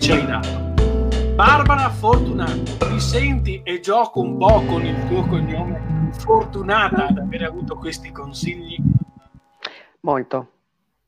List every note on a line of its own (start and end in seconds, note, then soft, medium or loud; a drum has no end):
0.00 0.74 C3 soft
0.00 0.11 D3 medium
0.00 0.75 G3 soft
0.00 0.75 B3 medium
0.00 0.11 D4 medium
0.11 0.75 E2 medium
0.11 0.75 E3 medium
0.11 0.80 E4 medium
0.11 cross-stick loud
0.11 closed hi-hat medium
0.43 closed hi-hat medium
0.78 1.42 B1 medium
0.78 1.09 G3 soft
0.78 4.12 A3 medium
0.78 1.09 B3 medium
0.78 1.09 C4 soft
0.78 4.11 A4 medium
0.78 kick medium
0.78 closed hi-hat medium
1.11 closed hi-hat medium
1.46 2.10 G#1 medium
1.46 cross-stick medium
1.46 closed hi-hat medium
1.66 kick medium
1.78 closed hi-hat medium
2.13 2.77 A1 medium
2.13 2.61 C3 soft
2.13 2.61 E3 soft
2.13 2.61 F#3 soft
2.13 2.61 B3 medium
2.13 kick loud
2.13 closed hi-hat medium
2.47 closed hi-hat medium
2.66 closed hi-hat medium
2.80 3.45 C2 medium
2.80 cross-stick loud
2.80 closed hi-hat medium
3.12 closed hi-hat medium
4.15 4.42 C3 soft
4.15 4.48 G3 soft
4.15 4.48 A#3 soft
4.43 8.96 C3 medium
4.47 8.98 A1 medium
4.47 8.98 A3 medium
4.47 kick medium
4.47 ride medium
4.51 9.00 B3 medium
4.55 9.02 G4 medium